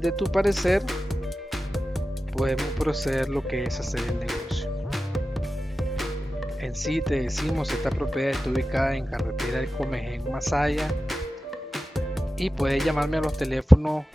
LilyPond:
<<
  \new Staff \with { instrumentName = "Felt piano" } { \time 4/4 \key g \minor \tempo 4 = 141 c''8 d''8 r8 c''8 bes'8. d''4~ d''16 | c''8 d''8 r8 c''8 bes'8. d''4~ d''16 | c''8 d''8 r8 c''8 bes'8. d''4~ d''16 | c''8 d''8 r8 c''8 bes'8. d''4~ d''16 |
c''8 d''8 r8 c''8 bes'8. d''4~ d''16 | c''8 d''8 r8 c''8 bes'8. d''4~ d''16 | c''8 d''8 r8 c''8 bes'8. d''4~ d''16 | c''8 d''8 r8 c''8 bes'8. d''4~ d''16 | }
  \new Staff \with { instrumentName = "808-style bass" } { \clef bass \time 4/4 \key g \minor g,,8 g,,8 g,,8 g,,4 g,,8 r8 g,,8 | g,,8 g,,4 g,,2~ g,,8~ | g,,8 g,,8 g,,8 g,,8 r8 g,,8. d16 g,8 | g,,8 g,,4 g,,2~ g,,8~ |
g,,8 g,,8 g,,8 g,,4 g,,8 r8 g,,8 | g,,8 g,,4 g,,2~ g,,8~ | g,,8 g,,8 g,,8 g,,8 r2 | g,,8 g,,4 g,,2~ g,,8 | }
  \new DrumStaff \with { instrumentName = "Drums" } \drummode { \time 4/4 hh8 <hh bd>8 hh32 hh32 <hc hh sn>32 hh32 <hho bd>8 <hc hh sn>8 <hh bd>8 hh8 <hc hh sn>8 | <hh bd>8 <hh bd>8 hh8 <hh bd>16 hh16 <hc hh sn>8 hh8 hh32 hh32 hh32 hh32 hh8 | r8 bd8 r16 <hc sn>16 bd8 <hc sn>8 bd8 r8 <hc sn>8 | bd8 bd8 r8 bd8 <hc sn>4 ss4 |
r8 bd8 r16 <hc sn>16 bd8 <hc sn>8 bd8 ss8 <hc sn>8 | bd8 bd8 r8 bd8 <hc sn>4 ss4 | r8 bd8 r16 <hc sn>16 <bd ss>8 <hc sn>4 ss8 <hc sn>8 | <hh bd>8 <hh bd>8 hh8 <hh bd>16 hh16 <hc hh sn>8 hh8 <hh ss>32 hh32 hh32 hh32 hh8 | }
>>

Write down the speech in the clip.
de tu parecer podemos proceder lo que es hacer el negocio. En sí te decimos esta propiedad está ubicada en carretera del Comején Masaya y puedes llamarme a los teléfonos